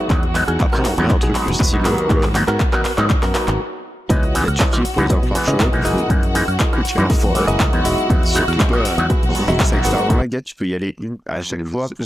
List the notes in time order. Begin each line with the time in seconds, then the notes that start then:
Already playing: D#4 F#4 G#4 F#5
0.10 E2 F#3 G#3 B3 D#4, kick, clap, closed hi-hat
0.23 closed hi-hat
0.35 F#3 G#3 B3 D#4, muted clean electric guitar stroke, clap, open hi-hat
0.48 E2 D#4 F#4 G#4, closed hi-hat, high woodblock
0.60 kick, clap, closed hi-hat
0.73 F#3 G#3 B3 D#4 F#4 A#4, closed hi-hat, high woodblock
0.85 muted fingered electric bass stroke, clap, open hi-hat
0.98 E2 F#3 G#3 B3 D#4, closed hi-hat
1.10 muted clean electric guitar stroke, muted fingered electric bass stroke, kick, clap, closed hi-hat
1.23 B1 D#4 F#4 G#4, closed hi-hat
1.35 F#3 G#3 B3 D#4, clap, open hi-hat
1.48 E1, muted clean electric guitar stroke, closed hi-hat
1.60 E1 D#4 F#4 B4, kick, clap, closed hi-hat
1.73 F#3 A#3 B3 D#4, closed hi-hat
1.85 G#2 B3 F#4 A#4, clap, open hi-hat
1.98 closed hi-hat
2.10 G#2 F#3 A#3 B3 D#4, kick, clap, closed hi-hat
2.23 clap, open hi-hat
2.35 F#3 A#3 B3 D#4, muted clean electric guitar stroke, clap, open hi-hat
2.48 G#2 B3 F#4 A#4, clap, closed hi-hat, high woodblock
2.60 kick, clap, closed hi-hat
2.73 F#3 A#3 B3 D#4 F#4 A#4, clap, closed hi-hat, high woodblock
2.85 muted fingered electric bass stroke, clap, open hi-hat
2.97 G#2 F#3 A#3 B3 D#4, clap, closed hi-hat
3.10 muted clean electric guitar stroke, kick, clap, closed hi-hat
3.23 F#2 B3 F#4 A#4, clap, open hi-hat
3.34 F#3 A#3 B3 D#4, clap, open hi-hat
3.48 G#1, muted clean electric guitar stroke, clap, closed hi-hat
4.09 C#2 E3 G#3 B3 D#4 E4 F#4 B4 C#5 D#5 F#5, kick, closed hi-hat, cabasa
4.23 closed hi-hat, cabasa
4.35 E3 G#3 B3 D#4, open hi-hat, cabasa
4.48 C#2, closed hi-hat, cabasa, high woodblock
4.60 E4 B4 C#5 D#5, kick, clap, closed hi-hat, cabasa
4.73 E3 G#3 B3 D#4, closed hi-hat, cabasa, high woodblock
4.85 muted fingered electric bass stroke, muted clean electric guitar stroke, open hi-hat, cabasa
4.98 C#2 E3 G#3 B3 D#4, closed hi-hat, cabasa
5.10 E4 B4 C#5 D#5, muted fingered electric bass stroke, kick, closed hi-hat, cabasa
5.23 B2, closed hi-hat, cabasa
5.35 E3 G#3 B3 D#5, muted clean electric guitar stroke, open hi-hat, cabasa
5.48 C#3 E4 B4 C#5 D#5, closed hi-hat, cabasa
5.60 G#2, kick, clap, closed hi-hat, cabasa
5.72 B1 E3 G#3 A#3 D#4, closed hi-hat, cabasa
5.85 F#1 E4 G#4 A#4 D#5, open hi-hat, cabasa
5.98 closed hi-hat, cabasa
6.10 F#2 E3 G#3 A#3 D#4, kick, closed hi-hat, cabasa
6.23 closed hi-hat, cabasa
6.35 E3 G#3 A#3 D#4, open hi-hat, cabasa
6.48 F#2, closed hi-hat, cabasa, high woodblock
6.59 E4 G#4 A#4 D#5, kick, clap, closed hi-hat, cabasa
6.72 E3 G#3 A#3 D#4, closed hi-hat, cabasa, high woodblock
6.85 muted clean electric guitar stroke, muted fingered electric bass stroke, open hi-hat, cabasa
6.97 F#2 E3 G#3 A#3 D#4, closed hi-hat, cabasa
7.10 E4 G#4 A#4 D#5, kick, closed hi-hat, cabasa
7.23 E2, open hi-hat, cabasa
7.35 E3 G#3 A#3 D#5, muted clean electric guitar stroke, open hi-hat, cabasa
7.48 F#1 E4 G#4 A#4 D#5, closed hi-hat, cabasa
7.60 C#2, kick, clap, closed hi-hat, cabasa
7.72 E2 F#3 G#3 B3 D#4, closed hi-hat, cabasa
7.84 E1 E4 F#4 G#4 D#5, open hi-hat, cabasa
7.98 closed hi-hat, cabasa
8.10 E2 F#3 G#3 B3 D#4, kick, closed hi-hat, cabasa
8.23 closed hi-hat, cabasa
8.35 F#3 G#3 B3 D#4, open hi-hat, cabasa
8.48 E2, closed hi-hat, cabasa, high woodblock
8.60 E4 F#4 G#4 D#5, kick, clap, closed hi-hat, cabasa
8.73 F#3 G#3 B3 D#4, closed hi-hat, cabasa, high woodblock
8.85 muted fingered electric bass stroke, muted clean electric guitar stroke, open hi-hat, cabasa
8.98 E2 F#3 G#3 B3 D#4, closed hi-hat, cabasa
9.10 E4 F#4 G#4 B4, muted fingered electric bass stroke, kick, closed hi-hat, cabasa
9.23 B1, closed hi-hat, cabasa
9.35 F#3 G#3 B3, muted clean electric guitar stroke, open hi-hat, cabasa
9.48 E1 E4 F#4 G#4 D#5, closed hi-hat, cabasa
9.60 B1, kick, clap, closed hi-hat, cabasa
9.73 B1 F#3 A#3 B3 D#4, closed hi-hat, cabasa
9.85 G#1 G#4 A#4 B4 F#5, open hi-hat, cabasa
9.98 closed hi-hat, cabasa
10.09 G#2 F#3 A#3 B3 D#4, kick, closed hi-hat, cabasa